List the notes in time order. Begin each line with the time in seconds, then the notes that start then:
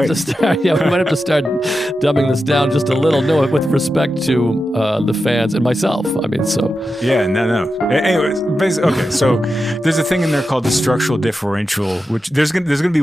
Already playing: D#3 F#3 C#4
0.39 C#4 A#4
0.74 F4 C#5
1.45 F#4 D#5
2.16 A2 G3 C4 G4 E5
2.51 F#4 D5
3.57 D3 F#3 C4 E4 C5
4.28 C4 A4
4.99 E3 G#3 D#4
6.05 C#4 A#4
6.39 E3 G#3 D#4 E4 C#5
7.09 F#4 D#5
7.80 G#3 D#4 F4 G#4 F5
8.15 F#4 D#5
9.22 A#2 G#3 D4 F4 D5
9.92 F4 D5
10.64 D#3 C#4 F#4